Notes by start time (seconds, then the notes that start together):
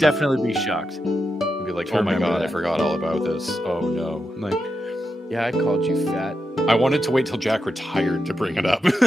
0.01 G3 D4 E4 F#4 A4 E5
0.36 G3 D4 E4 F#4 A4
0.56 F#5
1.05 G3 D4 E4 F#4 A4
1.41 D5
2.08 G#3 A#3 G4 A#4
2.16 C4
2.77 G3 B3 F#4 A4 D5
3.12 G3 B3 F#4 A4
3.20 B4
3.48 B4
3.81 G3 B3 F#4 B4
4.51 B4
5.25 A4
5.53 E3 C4 D4 A4 B4
5.87 E3 C4 D4 E4
6.07 G4
6.57 E3 C4 D4 A4 B4
6.91 B4
7.94 E3 C4 D4 G4
8.63 E3 C4 D4 G4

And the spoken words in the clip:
definitely be shocked. And be like oh my god i forgot all about this oh no like Yeah, I called you fat. i wanted to wait till jack retired to bring it up